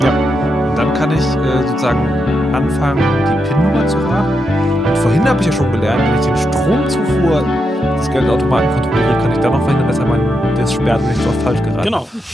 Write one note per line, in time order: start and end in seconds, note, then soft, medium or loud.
0.00 2.95 D4 medium
0.00 2.96 F#4 medium
0.00 2.96 A4 medium
0.00 0.23 B5 medium
0.00 0.23 D6 medium
0.04 0.34 D2 loud
0.04 0.42 D3 medium
0.04 2.99 F#3 medium
0.04 0.42 A3 medium
0.04 2.99 A3 medium
0.04 0.42 C#4 loud
0.04 0.41 F#4 medium
0.04 2.99 F#4 medium
0.04 0.40 A4 medium
0.04 2.97 C#5 medium
0.04 2.99 C#5 medium
0.04 2.98 F#5 medium
0.41 1.02 D2 loud
0.41 0.78 C#4 medium
0.41 0.78 F#4 medium
0.41 0.79 A4 medium
0.78 1.15 D3 medium
0.78 1.16 A3 medium
0.78 1.16 C#4 medium
0.78 1.15 F#4 loud
0.78 1.14 A4 medium
1.15 1.61 C#2 medium
1.15 1.51 C#4 soft
1.15 1.52 F#4 medium
1.15 1.53 A4 medium
1.52 1.90 A3 medium
1.52 1.90 C#4 medium
1.52 1.89 F#4 medium
1.52 1.88 A4 medium
1.89 2.20 D2 loud
1.89 2.26 C#4 medium
1.89 2.26 F#4 medium
1.89 2.26 A4 medium
2.26 2.56 C#2 medium
2.26 2.64 A3 medium
2.26 2.64 C#4 loud
2.26 2.62 F#4 loud
2.26 2.62 A4 medium
2.63 2.93 D2 medium
2.63 2.99 C#4 soft
2.63 3.00 F#4 medium
2.63 3.00 A4 medium
2.97 3.46 G1 loud
2.97 3.37 G3 medium
2.97 3.37 D4 medium
2.97 5.94 D4 medium
2.97 4.80 E4 medium
2.97 3.37 E4 loud
2.97 4.81 G4 medium
2.97 4.82 B4 medium
2.97 4.82 D5 medium
3.01 5.94 G3 medium
3.01 5.95 E4 medium
3.01 5.94 B4 loud
3.01 3.36 B4 loud
3.01 4.83 G5 medium
3.37 3.73 D4 soft
3.37 3.74 E4 medium
3.37 3.74 B4 medium
3.57 3.71 D2 medium
3.74 4.04 D2 medium
3.74 4.12 G3 medium
3.74 4.12 D4 medium
3.74 4.11 E4 loud
3.74 4.09 B4 loud
4.10 4.41 B1 loud
4.10 4.48 D4 medium
4.10 4.48 E4 medium
4.10 4.48 B4 medium
4.47 4.78 G1 loud
4.47 4.85 G3 medium
4.47 4.86 D4 medium
4.47 4.86 E4 medium
4.47 4.85 B4 medium
4.84 5.15 A1 loud
4.84 5.23 D4 medium
4.84 5.96 E4 medium
4.84 5.23 E4 soft
4.84 5.97 G4 medium
4.84 5.97 B4 medium
4.84 5.23 B4 medium
4.84 5.97 D5 medium
4.84 5.98 G5 medium
5.23 5.53 B1 loud
5.23 5.61 G3 medium
5.23 5.61 D4 medium
5.23 5.60 E4 medium
5.23 5.59 B4 loud
5.60 5.90 F#1 medium
5.60 5.97 D4 medium
5.60 5.97 E4 medium
5.60 5.97 B4 medium
5.94 6.27 D2 loud
5.94 6.34 D3 medium
5.94 8.91 F#3 medium
5.94 8.91 A3 medium
5.94 6.35 A3 medium
5.94 6.35 C#4 medium
5.94 8.51 D4 medium
5.94 8.52 F#4 medium
5.94 8.91 F#4 medium
5.94 6.34 F#4 loud
5.94 8.53 A4 medium
5.94 8.91 C#5 medium
5.94 8.53 C#5 medium
5.99 6.33 A4 loud
5.99 6.05 F5 medium
6.05 8.57 F#5 medium
6.34 6.94 D2 loud
6.34 6.71 C#4 soft
6.34 6.71 F#4 medium
6.34 6.71 A4 medium
6.71 7.08 D3 medium
6.71 7.09 A3 medium
6.71 7.09 C#4 medium
6.71 7.08 F#4 loud
6.71 7.07 A4 loud
7.08 7.55 C#2 medium
7.08 7.45 C#4 medium
7.08 7.46 F#4 medium
7.08 7.45 A4 medium
7.46 7.83 A3 medium
7.46 7.83 C#4 medium
7.46 7.82 F#4 medium
7.46 7.80 A4 medium
7.82 8.12 D2 loud
7.82 8.19 C#4 soft
7.82 8.20 F#4 medium
7.82 8.19 A4 medium
8.20 8.50 C#2 loud
8.20 8.57 A3 medium
8.20 8.57 C#4 loud
8.20 8.58 F#4 medium
8.20 8.56 A4 loud
8.56 8.87 D2 loud
8.56 8.94 D4 medium
8.56 8.94 F#4 medium
8.56 8.95 F#4 medium
8.56 8.94 A4 medium
8.56 8.93 A4 medium
8.56 8.95 C#5 medium
8.56 8.95 F#5 medium
8.60 8.95 C#4 medium
8.92 9.40 A1 loud
8.92 9.32 A2 medium
8.92 9.32 D3 medium
8.92 11.85 A3 medium
8.92 11.85 D4 medium
8.92 11.85 E4 medium
8.92 11.85 G4 medium
8.92 11.85 G4 loud
8.92 11.85 A4 medium
8.92 11.85 D5 medium
8.96 9.32 G3 medium
8.96 9.32 D4 medium
8.96 9.31 E4 medium
8.96 9.31 A4 loud
8.96 11.85 G5 medium
9.32 9.68 G3 medium
9.32 9.67 D4 medium
9.32 9.67 E4 medium
9.32 9.68 A4 medium
9.52 9.65 E2 medium
9.68 9.98 E2 medium
9.68 10.05 A2 medium
9.68 10.05 D3 medium
9.68 10.06 G3 medium
9.68 10.05 D4 medium
9.68 10.05 E4 medium
9.68 10.04 A4 medium
10.05 10.36 C#2 medium
10.05 10.42 G3 medium
10.05 10.42 D4 medium
10.05 10.43 E4 medium
10.05 10.42 A4 medium
10.43 10.73 B1 loud
10.43 10.80 G3 medium
10.43 10.80 D4 medium
10.43 10.79 E4 medium
10.43 10.78 A4 medium
10.79 11.09 C#2 medium
10.79 11.17 G3 medium
10.79 11.18 D4 soft
10.79 11.17 E4 medium
10.79 11.17 A4 medium
11.16 11.46 D2 medium
11.16 11.54 A2 medium
11.16 11.55 D3 medium
11.16 11.54 G3 medium
11.16 11.54 D4 loud
11.16 11.53 E4 loud
11.16 11.53 A4 medium
11.54 11.83 A1 medium
11.54 11.85 G3 soft
11.54 11.85 D4 medium
11.54 11.85 E4 medium
11.54 11.85 A4 medium